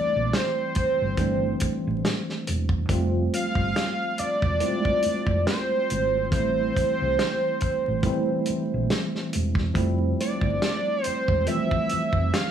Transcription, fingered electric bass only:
0.16 A#1
0.78 muted fingered electric bass stroke
1.02 G1
1.63 muted fingered electric bass stroke
1.87 A1
2.49 E1
2.90 F1
3.57 G1
4.20 muted fingered electric bass stroke
4.44 E1
5.06 muted fingered electric bass stroke
5.28 F1
5.91 G#1
6.33 A1
7.02 C2
7.63 muted fingered electric bass stroke
7.88 A1
8.49 muted fingered electric bass stroke
8.74 A#1
9.35 E1
9.76 F1
10.43 G1
11.07 muted fingered electric bass stroke
11.29 E1
11.93 muted fingered electric bass stroke
12.14 F1

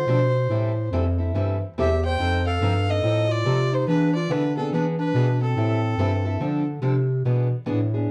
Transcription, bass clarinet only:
0.07 B2
0.49 A2
0.91 F2
1.34 G2
1.76 E2
2.18 F2
2.60 G2
3.03 A2
3.45 C3
3.87 E3
4.29 D3
4.72 E3
5.14 B2
5.56 A2
5.97 G2
6.40 D3
6.81 C3
7.25 B2
7.67 A2

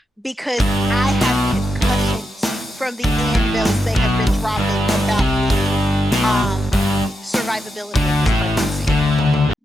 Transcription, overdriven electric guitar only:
0.60 G2
1.22 B2
1.52 G2
1.82 G2
3.05 D3
3.34 A2
3.65 G2
3.96 B2
4.26 G2
4.58 G2
5.19 C3
5.49 G2
6.12 B2
6.42 G2
6.73 G2
7.95 D3
8.26 A2
8.57 G2
8.89 D3
9.50 G2

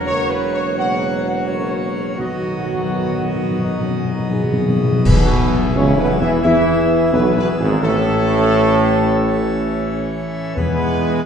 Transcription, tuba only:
Already playing: E1
2.19 B1
5.06 B1
5.75 C#2
5.97 B1
6.20 E2
6.44 E2
7.13 B1
7.36 B1
7.60 G#1
7.83 A1
10.57 E2

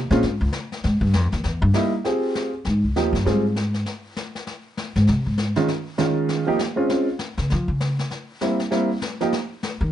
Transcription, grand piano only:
0.11 G#3 C4 C#4 F4
1.74 G3 A#3 D#4 E4
2.04 C4 F4 G4 G#4
2.96 F3 A#3 D#4 G4
3.25 G3 C4 F4 G#4
5.56 D#3 G#3 C#4 F4
5.98 D#3 G#3 C#4 F4
6.46 F3 A#3 D#4 G4
6.76 G#3 C4 C#4 F4
6.89 G#3 C4 C#4 F4
8.41 G3 A#3 C4 E4
8.71 G3 A#3 C4 E4
9.21 F3 A#3 D#4 G4

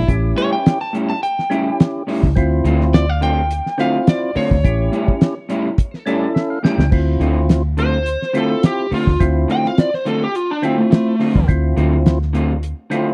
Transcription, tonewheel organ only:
0.08 C#4 E4 G4
1.50 C#4 E4 G4
2.36 C4 E4 F4
3.78 C4 E4 F4
4.64 C#4 E4 G4
6.06 C#4 E4 A4 D5
6.35 E5
6.50 F5
6.64 G5
6.91 C4 E4 F4
8.34 C4 E4 F4
9.20 C4 E4 F4
10.63 C4 E4 F4
11.48 C4 E4 F4
12.91 C4 E4 F4

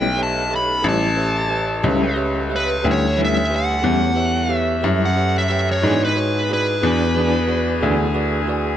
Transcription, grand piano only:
Already playing: B1
0.84 A1
1.84 C#2
2.84 D2
3.84 E2
4.84 F#2
5.83 G#2
6.83 E2
7.83 D2

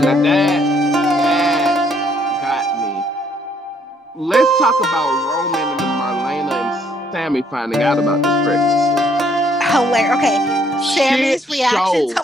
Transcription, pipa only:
0.03 D4
0.48 G4
0.94 F4
1.04 F4
1.10 F4
1.19 F4
1.24 F4
1.31 F4
1.39 F4
1.45 F4
1.53 F4
1.59 F4
1.66 F4
1.76 F4
1.91 G4
4.33 C5
4.83 A#4
5.54 G4
5.79 G4
6.23 F4
6.51 F4
7.74 D4
8.24 F4
8.97 G4
9.20 F4
9.69 G4

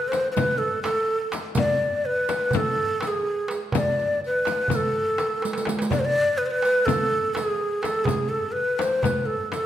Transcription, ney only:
0.08 C5
0.32 B4 C5
0.58 A4
0.83 A4
1.58 D5
2.06 B4
2.56 A4
3.07 G#4
3.77 D5
4.26 B4
4.75 A4
5.91 D5
5.99 C5
6.05 D5
6.38 B4
6.46 C5
6.51 B4
6.86 A4
7.34 A4
7.46 G#4
7.82 A4
8.04 G#4
8.29 A4
8.52 B4
8.79 C5
9.03 B4
9.26 A4
9.53 A4

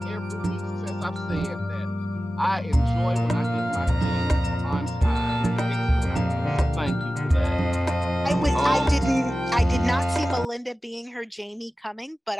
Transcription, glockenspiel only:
0.02 A#5
0.45 A#5
0.87 A#5
1.16 F6
1.30 F6
2.73 A#5
3.16 A#5
3.45 F6
3.59 F6
4.01 A#5
4.44 A#5
4.86 A#5
5.15 F6
5.29 F6
5.72 A#5
6.15 A#5
6.58 A#5
6.86 F6
7.01 F6
7.44 A5
7.87 A5
8.30 A5
8.59 F6
8.73 F6
9.16 A5
9.59 A5
10.02 A5
10.31 F6

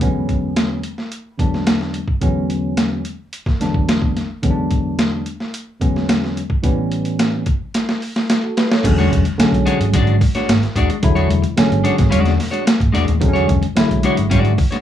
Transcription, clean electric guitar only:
8.84 muted clean electric guitar stroke
8.98 G#3 D4 F#4 C#5
9.11 muted clean electric guitar stroke
9.25 muted clean electric guitar stroke
9.53 muted clean electric guitar stroke
9.66 G#3 D4 F#4 C#5
9.79 muted clean electric guitar stroke
9.94 G#3 D4 F#4 D5
10.21 muted clean electric guitar stroke
10.35 G#3 D4 F#4 C#5
10.62 muted clean electric guitar stroke
10.76 G#3 D4 F#4 D5
10.90 muted clean electric guitar stroke
11.03 muted clean electric guitar stroke
11.15 G#3 D4 F#4 C#5
11.30 muted clean electric guitar stroke
11.42 muted clean electric guitar stroke
11.70 muted clean electric guitar stroke
11.84 G#3 D4 F#4 C#5
11.96 muted clean electric guitar stroke
12.10 G#3 D4 F#4 D5
12.37 muted clean electric guitar stroke
12.51 G#3 D4 F#4 C#5
12.65 muted clean electric guitar stroke
12.78 muted clean electric guitar stroke
12.92 G#3 D4 F#4 D5
13.06 muted clean electric guitar stroke
13.20 muted clean electric guitar stroke
13.33 G#3 D4 F#4 C#5
13.47 muted clean electric guitar stroke
13.62 muted clean electric guitar stroke
13.90 muted clean electric guitar stroke
14.04 G#3 D4 F#4 C#5
14.17 muted clean electric guitar stroke
14.30 G#3 D4 F#4 D5
14.58 muted clean electric guitar stroke
14.71 G#3 D4 F#4 C#5

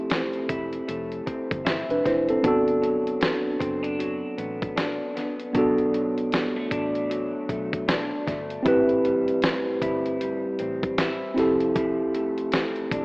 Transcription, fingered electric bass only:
0.49 E1
0.89 F1
1.27 muted fingered electric bass stroke
1.51 G1
1.89 F1
2.05 F1
2.44 G1
3.60 F#1
4.38 A1
5.55 B1
6.71 A1
7.49 B1
8.27 G1
8.66 A1
9.82 G1
10.60 A1
11.37 F1
12.91 E1

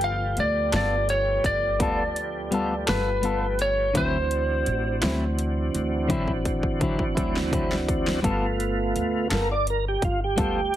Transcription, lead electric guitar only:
0.04 F5
0.40 D5
0.76 D5
1.10 C#5
1.46 D5
2.89 B4
3.62 C#5
3.97 C5

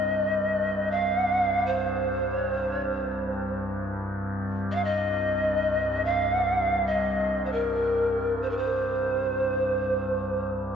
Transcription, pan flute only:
Already playing: D#5
0.91 F5
1.66 C5
2.33 C#5
2.51 C5
2.71 C#5
2.89 C5
4.71 D#5 F5
4.84 D#5
6.05 F5
6.86 D#5
7.45 C5
7.52 A#4
8.42 C5
8.50 A#4
8.57 C5

